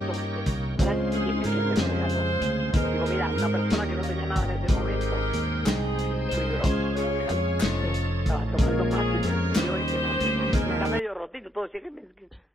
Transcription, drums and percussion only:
0.14 closed hi-hat
0.46 kick, closed hi-hat
0.79 kick, closed hi-hat
1.12 closed hi-hat
1.44 closed hi-hat
1.76 snare, closed hi-hat
2.09 closed hi-hat
2.42 closed hi-hat
2.74 kick, closed hi-hat
3.06 closed hi-hat
3.38 closed hi-hat
3.70 snare, closed hi-hat
4.03 closed hi-hat
4.36 kick, closed hi-hat
4.68 kick, closed hi-hat
5.01 closed hi-hat
5.33 closed hi-hat
5.65 snare, clap, closed hi-hat
5.99 closed hi-hat
6.31 closed hi-hat
6.64 kick, closed hi-hat
6.97 closed hi-hat
7.29 closed hi-hat
7.60 snare, clap, closed hi-hat
7.94 closed hi-hat
8.26 kick, closed hi-hat
8.59 kick, closed hi-hat
8.91 closed hi-hat
9.23 closed hi-hat
9.54 snare, clap, closed hi-hat
9.88 closed hi-hat
10.20 closed hi-hat
10.53 kick, closed hi-hat
10.85 closed hi-hat

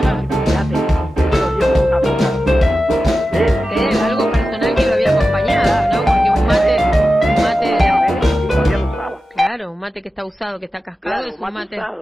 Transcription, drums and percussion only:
0.03 kick, closed hi-hat
0.31 closed hi-hat
0.46 snare, closed hi-hat
0.75 closed hi-hat
0.89 kick, closed hi-hat
1.18 closed hi-hat
1.32 kick, snare, closed hi-hat
1.60 snare, closed hi-hat
1.75 kick, closed hi-hat
2.04 closed hi-hat
2.18 snare, closed hi-hat
2.47 closed hi-hat
2.61 kick, closed hi-hat
2.90 closed hi-hat
3.05 kick, snare, closed hi-hat
3.33 closed hi-hat
3.48 kick, closed hi-hat
3.77 closed hi-hat
3.91 snare, closed hi-hat
4.19 closed hi-hat
4.34 kick, closed hi-hat
4.63 closed hi-hat
4.77 kick, snare, closed hi-hat
5.06 snare, closed hi-hat
5.21 kick, closed hi-hat
5.50 closed hi-hat
5.64 snare, closed hi-hat
5.93 closed hi-hat
6.07 kick, closed hi-hat
6.36 closed hi-hat
6.50 kick, snare, closed hi-hat
6.78 closed hi-hat
6.93 kick, closed hi-hat
7.22 closed hi-hat
7.36 snare, closed hi-hat
7.65 closed hi-hat
7.80 kick, closed hi-hat
8.08 closed hi-hat
8.22 kick, snare, closed hi-hat
8.51 closed hi-hat
8.65 kick, closed hi-hat, crash

